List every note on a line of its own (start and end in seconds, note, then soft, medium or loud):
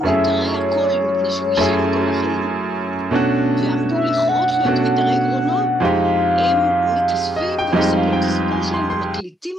0.03 1.39 F#2 medium
0.03 1.39 A3 medium
0.03 1.40 C#4 medium
0.03 1.40 E4 medium
0.03 0.41 E5 loud
0.08 1.41 G#4 medium
0.45 2.71 C#5 loud
1.57 2.92 F#2 medium
1.57 2.93 A3 medium
1.57 2.94 C#4 medium
1.57 2.94 E4 medium
1.61 2.95 G#4 medium
3.11 4.46 B2 medium
3.11 4.47 A3 medium
3.11 4.47 C#4 medium
3.11 4.48 D4 medium
3.15 4.49 F#4 medium
3.90 4.30 E5 loud
4.28 4.50 F#5 loud
4.50 5.84 F#5 loud
4.65 5.81 B2 medium
4.65 5.81 A3 medium
4.65 5.82 C#4 medium
4.65 5.83 D4 medium
4.69 5.83 F#4 medium
5.80 7.16 F2 medium
5.80 7.16 G#3 medium
5.80 7.17 C4 medium
5.80 7.17 D#4 medium
5.80 8.51 F5 loud
5.85 7.18 G4 medium
7.36 7.57 D#5 medium
7.59 7.73 G5 medium
7.73 9.08 F2 medium
7.73 7.81 G3 medium
7.73 9.09 C4 medium
7.73 9.10 D#4 medium
7.73 7.95 D#5 medium
7.77 9.12 G#3 medium
7.77 9.10 G4 medium
7.97 8.12 F5 medium
8.13 8.48 G5 medium
8.52 8.72 G#5 medium
8.74 8.88 C6 medium
8.90 9.21 C6 medium